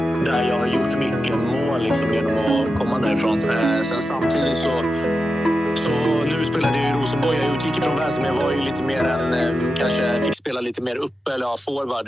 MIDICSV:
0, 0, Header, 1, 5, 480
1, 0, Start_track
1, 0, Key_signature, 4, "major"
1, 0, Tempo, 778210
1, 1173, Time_signature, 6, 3, 24, 8
1, 2606, Tempo, 816327
1, 3566, Tempo, 785340
1, 5486, Tempo, 815217
1, 6273, End_track
2, 0, Start_track
2, 0, Title_t, "Synth pluck"
2, 0, Program_c, 0, 84
2, 89, Note_on_c, 0, 64, 83
2, 161, Note_off_c, 0, 64, 0
2, 209, Note_on_c, 0, 71, 65
2, 281, Note_off_c, 0, 71, 0
2, 451, Note_on_c, 0, 64, 90
2, 524, Note_off_c, 0, 64, 0
2, 578, Note_on_c, 0, 68, 56
2, 649, Note_off_c, 0, 68, 0
2, 694, Note_on_c, 0, 71, 63
2, 767, Note_off_c, 0, 71, 0
2, 817, Note_on_c, 0, 64, 85
2, 888, Note_off_c, 0, 64, 0
2, 1172, Note_on_c, 0, 61, 84
2, 1243, Note_off_c, 0, 61, 0
2, 1291, Note_on_c, 0, 68, 60
2, 1361, Note_off_c, 0, 68, 0
2, 1408, Note_on_c, 0, 73, 65
2, 1477, Note_off_c, 0, 73, 0
2, 1525, Note_on_c, 0, 61, 87
2, 1595, Note_off_c, 0, 61, 0
2, 1639, Note_on_c, 0, 68, 61
2, 1710, Note_off_c, 0, 68, 0
2, 1881, Note_on_c, 0, 61, 85
2, 1952, Note_off_c, 0, 61, 0
2, 1999, Note_on_c, 0, 64, 62
2, 2071, Note_off_c, 0, 64, 0
2, 2118, Note_on_c, 0, 68, 65
2, 2191, Note_off_c, 0, 68, 0
2, 2238, Note_on_c, 0, 61, 92
2, 2311, Note_off_c, 0, 61, 0
2, 2600, Note_on_c, 0, 64, 89
2, 2672, Note_off_c, 0, 64, 0
2, 2720, Note_on_c, 0, 71, 69
2, 2793, Note_off_c, 0, 71, 0
2, 2845, Note_on_c, 0, 76, 60
2, 2917, Note_off_c, 0, 76, 0
2, 2963, Note_on_c, 0, 64, 81
2, 3037, Note_off_c, 0, 64, 0
2, 3085, Note_on_c, 0, 71, 64
2, 3158, Note_off_c, 0, 71, 0
2, 3327, Note_on_c, 0, 64, 85
2, 3398, Note_off_c, 0, 64, 0
2, 3448, Note_on_c, 0, 68, 57
2, 3518, Note_off_c, 0, 68, 0
2, 3563, Note_on_c, 0, 71, 61
2, 3636, Note_off_c, 0, 71, 0
2, 3680, Note_on_c, 0, 64, 92
2, 3753, Note_off_c, 0, 64, 0
2, 4039, Note_on_c, 0, 71, 90
2, 4113, Note_off_c, 0, 71, 0
2, 4161, Note_on_c, 0, 78, 67
2, 4233, Note_off_c, 0, 78, 0
2, 4282, Note_on_c, 0, 83, 67
2, 4354, Note_off_c, 0, 83, 0
2, 4402, Note_on_c, 0, 71, 85
2, 4473, Note_off_c, 0, 71, 0
2, 4524, Note_on_c, 0, 78, 67
2, 4595, Note_off_c, 0, 78, 0
2, 4763, Note_on_c, 0, 71, 78
2, 4835, Note_off_c, 0, 71, 0
2, 4884, Note_on_c, 0, 75, 61
2, 4956, Note_off_c, 0, 75, 0
2, 5003, Note_on_c, 0, 78, 60
2, 5074, Note_off_c, 0, 78, 0
2, 5122, Note_on_c, 0, 71, 87
2, 5194, Note_off_c, 0, 71, 0
2, 5487, Note_on_c, 0, 64, 88
2, 5557, Note_off_c, 0, 64, 0
2, 5600, Note_on_c, 0, 71, 67
2, 5673, Note_off_c, 0, 71, 0
2, 5720, Note_on_c, 0, 76, 59
2, 5792, Note_off_c, 0, 76, 0
2, 5840, Note_on_c, 0, 64, 81
2, 5912, Note_off_c, 0, 64, 0
2, 5960, Note_on_c, 0, 71, 61
2, 6033, Note_off_c, 0, 71, 0
2, 6206, Note_on_c, 0, 64, 89
2, 6273, Note_off_c, 0, 64, 0
2, 6273, End_track
3, 0, Start_track
3, 0, Title_t, "Viola"
3, 0, Program_c, 1, 41
3, 0, Note_on_c, 1, 68, 70
3, 1167, Note_off_c, 1, 68, 0
3, 1171, Note_on_c, 1, 68, 70
3, 1879, Note_on_c, 1, 64, 65
3, 1888, Note_off_c, 1, 68, 0
3, 2604, Note_off_c, 1, 64, 0
3, 2607, Note_on_c, 1, 68, 70
3, 4021, Note_off_c, 1, 68, 0
3, 4047, Note_on_c, 1, 66, 75
3, 5462, Note_off_c, 1, 66, 0
3, 5484, Note_on_c, 1, 68, 71
3, 6273, Note_off_c, 1, 68, 0
3, 6273, End_track
4, 0, Start_track
4, 0, Title_t, "Upright piano"
4, 0, Program_c, 2, 0
4, 0, Control_c, 2, 64, 127
4, 0, Note_on_c, 2, 40, 61
4, 0, Note_on_c, 2, 64, 49
4, 0, Note_on_c, 2, 80, 101
4, 183, Note_off_c, 2, 80, 0
4, 202, Note_on_c, 2, 56, 44
4, 204, Note_on_c, 2, 78, 93
4, 352, Note_off_c, 2, 64, 0
4, 432, Note_off_c, 2, 78, 0
4, 448, Note_on_c, 2, 76, 74
4, 451, Note_on_c, 2, 64, 53
4, 594, Note_off_c, 2, 56, 0
4, 692, Note_on_c, 2, 47, 48
4, 839, Note_off_c, 2, 64, 0
4, 928, Note_on_c, 2, 64, 54
4, 1077, Note_off_c, 2, 47, 0
4, 1146, Note_off_c, 2, 40, 0
4, 1146, Note_off_c, 2, 76, 0
4, 1165, Note_on_c, 2, 40, 61
4, 1169, Note_off_c, 2, 64, 0
4, 1175, Note_on_c, 2, 73, 91
4, 1184, Control_c, 2, 64, 0
4, 1277, Control_c, 2, 64, 127
4, 1401, Note_on_c, 2, 76, 61
4, 1642, Note_on_c, 2, 56, 49
4, 1779, Note_off_c, 2, 76, 0
4, 1878, Note_on_c, 2, 64, 56
4, 2023, Note_off_c, 2, 56, 0
4, 2120, Note_on_c, 2, 52, 43
4, 2264, Note_off_c, 2, 64, 0
4, 2338, Note_off_c, 2, 73, 0
4, 2362, Note_on_c, 2, 64, 58
4, 2508, Note_off_c, 2, 52, 0
4, 2576, Note_off_c, 2, 40, 0
4, 2605, Note_off_c, 2, 64, 0
4, 2606, Note_on_c, 2, 76, 102
4, 2609, Note_on_c, 2, 40, 74
4, 2614, Control_c, 2, 64, 0
4, 2703, Control_c, 2, 64, 127
4, 2845, Note_on_c, 2, 64, 58
4, 3089, Note_on_c, 2, 56, 49
4, 3233, Note_off_c, 2, 64, 0
4, 3305, Note_off_c, 2, 76, 0
4, 3327, Note_on_c, 2, 83, 79
4, 3333, Note_on_c, 2, 64, 61
4, 3473, Note_off_c, 2, 56, 0
4, 3570, Note_on_c, 2, 47, 52
4, 3711, Note_off_c, 2, 64, 0
4, 3801, Note_on_c, 2, 64, 55
4, 3951, Note_off_c, 2, 47, 0
4, 4019, Note_off_c, 2, 83, 0
4, 4021, Note_off_c, 2, 40, 0
4, 4040, Note_on_c, 2, 35, 74
4, 4040, Note_on_c, 2, 80, 109
4, 4043, Note_off_c, 2, 64, 0
4, 4055, Control_c, 2, 64, 0
4, 4139, Control_c, 2, 64, 127
4, 4284, Note_on_c, 2, 63, 53
4, 4521, Note_on_c, 2, 54, 50
4, 4665, Note_off_c, 2, 63, 0
4, 4735, Note_off_c, 2, 80, 0
4, 4764, Note_on_c, 2, 78, 73
4, 4765, Note_on_c, 2, 63, 54
4, 4905, Note_off_c, 2, 54, 0
4, 5005, Note_on_c, 2, 42, 44
4, 5148, Note_off_c, 2, 63, 0
4, 5246, Note_on_c, 2, 63, 47
4, 5389, Note_off_c, 2, 42, 0
4, 5458, Note_off_c, 2, 35, 0
4, 5462, Note_off_c, 2, 78, 0
4, 5484, Note_on_c, 2, 76, 87
4, 5487, Note_off_c, 2, 63, 0
4, 5487, Note_on_c, 2, 40, 66
4, 5496, Control_c, 2, 64, 0
4, 5595, Control_c, 2, 64, 127
4, 5727, Note_on_c, 2, 64, 47
4, 5937, Note_off_c, 2, 76, 0
4, 5962, Note_on_c, 2, 75, 77
4, 5963, Note_on_c, 2, 56, 46
4, 6108, Note_off_c, 2, 64, 0
4, 6187, Note_off_c, 2, 75, 0
4, 6205, Note_on_c, 2, 73, 60
4, 6206, Note_on_c, 2, 64, 48
4, 6273, Note_off_c, 2, 40, 0
4, 6273, Note_off_c, 2, 56, 0
4, 6273, Note_off_c, 2, 64, 0
4, 6273, Note_off_c, 2, 73, 0
4, 6273, End_track
5, 0, Start_track
5, 0, Title_t, "Cello"
5, 0, Program_c, 3, 42
5, 0, Note_on_c, 3, 52, 63
5, 454, Note_on_c, 3, 49, 71
5, 463, Note_off_c, 3, 52, 0
5, 696, Note_on_c, 3, 51, 65
5, 705, Note_off_c, 3, 49, 0
5, 934, Note_on_c, 3, 52, 57
5, 943, Note_off_c, 3, 51, 0
5, 1164, Note_off_c, 3, 52, 0
5, 1167, Note_on_c, 3, 52, 74
5, 1399, Note_off_c, 3, 52, 0
5, 1406, Note_on_c, 3, 51, 72
5, 1644, Note_on_c, 3, 49, 63
5, 1654, Note_off_c, 3, 51, 0
5, 1876, Note_on_c, 3, 52, 78
5, 1885, Note_off_c, 3, 49, 0
5, 2604, Note_off_c, 3, 52, 0
5, 2607, Note_on_c, 3, 52, 80
5, 4046, Note_on_c, 3, 51, 62
5, 4055, Note_off_c, 3, 52, 0
5, 5486, Note_off_c, 3, 51, 0
5, 5490, Note_on_c, 3, 52, 74
5, 6273, Note_off_c, 3, 52, 0
5, 6273, End_track
0, 0, End_of_file